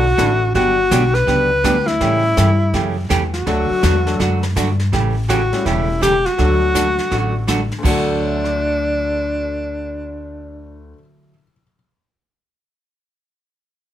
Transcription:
Already playing: B1 F#4
0.18 A1 D3 E3 A3 D4 E4 A4, kick, snare, hi-hat pedal
0.54 G1 D3 F#3 B3 D4 F#4 G4, brush sweep, kick, snare
0.91 B1 D3 F#3 B3 D4 G4, kick, snare, hi-hat pedal
1.15 B4, snare
1.27 C#2 D3 F#3 B3 D4 G4, brush sweep, kick, snare
1.64 D2 D3 F#3 G3 B3 D4 F#4 G4, kick, snare, hi-hat pedal
1.87 E4, snare
2.00 A2 C#3 E3 G3 A3 C#4 E4 G4, brush sweep, kick, snare
2.37 G2 C#3 E3 A3 C#4 G4, kick, snare, hi-hat pedal
2.74 F#2 C#3 E3 A3 C#4 G4, brush sweep, kick, snare
3.09 E2 C#3 E3 A3 C#4 G4, kick, snare, hi-hat pedal
3.34 F#4, snare
3.46 D2 D3 F#3 A3 D4 F#4 A4, brush sweep, kick, snare
3.70 muted upright bass stroke
3.83 E2 D3 F#3 A3 D4 F#4, kick, snare, hi-hat pedal
4.06 F#3 A3 D4 F#4 A4, snare
4.19 F#2 D3 F#3 A3 D4 F#4, brush sweep, kick, snare
4.43 snare
4.56 G2 D3 F#3 A3 D4 F#4, kick, snare, hi-hat pedal
4.80 snare
4.92 A1 C#3 E3 A3 C#4 G4, brush sweep, kick, snare
5.28 C#3 E3 A3 C#4 F#4 G4, kick, snare, hi-hat pedal
5.52 G3 A3 C#4 E4 G4, snare
5.65 E1 C#3 E3 A3 C#4 E4 G4, brush sweep, kick, snare
6.01 C#3 E3 A3 C#4 G4, kick, snare, hi-hat pedal
6.26 F#4, snare
6.38 D2 D3 F#3 A3 D4 F#4 A4, brush sweep, kick, snare
6.74 D3 F#3 A3 D4 F#4, kick, snare, hi-hat pedal
6.98 snare
7.11 A1 D3 F#3 A3 D4 F#4, brush sweep, kick, snare
7.47 D3 F#3 A3 D4 F#4, kick, snare, hi-hat pedal
7.72 snare
7.79 D2 D3
7.83 D2 D3 F#3 A3 D4 F#4, kick, crash
7.88 F#4 A4
8.21 C#5
8.28 E5
8.36 A5
8.44 D6, cross-stick
8.56 F#6
8.66 C#7

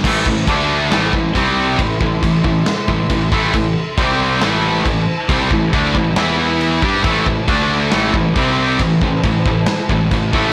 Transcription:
0.03 A1 A2 E4 C5 A5, kick, crash
0.07 E3 A3
0.26 A1 A2 E3, kick
0.44 D2 D4 A4, kick
0.48 D3 A3 D4, crash
0.90 A1 A2 E3 A3 E4 C5, snare, crash
1.13 A1 A2 E3, kick
1.35 C2 C3 G3 C4 G4 C6, kick, crash
1.79 A1 A2 E3 A4 E5, kick, crash
2.00 A1 A2 E3, kick
2.23 A1 A2 E3, kick, crash
2.44 A1 A2 E3, kick
2.66 snare, crash
2.88 A1 A2 E3, kick
3.09 A1 A2 E3, kick, crash
3.32 A1 A2 E3 A3, kick
3.53 A1 A2 E3, kick, crash
3.98 C2 C3 G3 C4 G4 C5, kick, crash
4.41 A1 A2 E3 A3 E4 A5, snare, crash
4.85 A1 A2 E3, kick, crash
5.29 C2 C3 G3 C4, kick, crash
5.51 A1 A2 E3, kick
5.73 D2 D3 A3 D4, kick, crash
5.95 A1 A2 E3, kick
6.16 E2 E3 B3 E4, snare, crash
6.21 B4 B5
6.61 crash
6.82 G2 G3 D4 G4 A5, kick
6.88 C5
7.04 A1 A2 E3 A3, kick, crash
7.26 A1 A2 E3, kick
7.48 D2 D3 A3 D4 A4, kick, crash
7.91 A1 A2 E3 A3, snare, crash
7.96 E4 C5
8.13 A1 A2 E3, kick
8.36 C2 C3 G3 C4 G4 C6, kick, crash
8.79 A1 A2 E3 E4 A5, kick, crash
9.01 A1 A2 E3, kick
9.24 A1 A2 E3, kick, crash
9.45 A1 A2 E3, kick
9.66 snare, crash
9.89 A1 A2 E3, kick
10.11 A1 A2 E3, kick, crash
10.33 A1 A2 E3 A3, kick

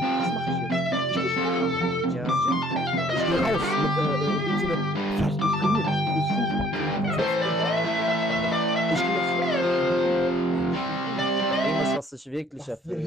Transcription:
Already playing: G5
0.02 F2 C3 F3
0.24 F2 C3
0.47 F2 C3
0.70 F2 C3 E5
0.92 F2 C3 D5
1.14 F2 C3 A4
1.37 F2 C3 F3
1.60 F2 C3
1.81 F2 C3
2.04 F2 C3
2.25 F2 C3 D6
2.48 F2 C3 C6
2.63 A5
2.70 F2 C3
2.77 G5
2.87 F5
2.93 F2 C3
2.97 E5
3.10 D#5
3.15 F2 C3 F3
3.20 D5
3.31 C5
3.38 F2 C3
3.43 A4
3.54 G4
3.60 G2 D3 G3 G4
3.82 G2 D3
4.04 G2 D3
4.28 G2 D3
4.50 G2 D3
4.73 G2 D3
4.95 G2 D3 G3
5.18 G2 D3
5.39 G2 D3 D6
5.53 A5
5.62 G2 D3 D6
5.75 A5
5.84 G2 D3 G5
6.07 G2 D3
6.30 G2 D3
6.50 G2 D3
6.73 G2 D3 G3
6.96 G2 D3
7.18 A2 E3 A3 C5
7.41 D5
7.65 E5
7.85 A2 E3 A3
8.08 E5
8.31 E5
8.52 D5
8.76 E5
8.95 F2 C3 F3 F5
9.42 C5
9.62 F2 C3 F3
10.73 C3 G3 C4
11.19 D5
11.40 C3 G3 C4
11.52 E5

